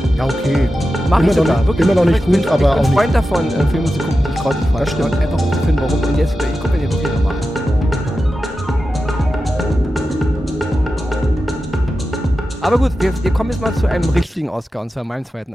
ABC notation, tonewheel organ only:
X:1
M:4/4
L:1/16
Q:"Swing 16ths" 1/4=118
K:Eblyd
V:1 name="Tonewheel organ"
[G,DFB]3 [G,DFB]6- [G,DFB] [G,DFB]3 [G,DFB]3 | [G,DFB]3 [G,DFB]6- [G,DFB] [G,DFB]3 [G,DFB]3 | [_A,DFB]3 [A,DFB]6- [A,DFB] [A,DFB]3 [A,DFB]3 | [_A,DFB]3 [A,DFB]6- [A,DFB] z6 |
z16 | z16 | z16 |]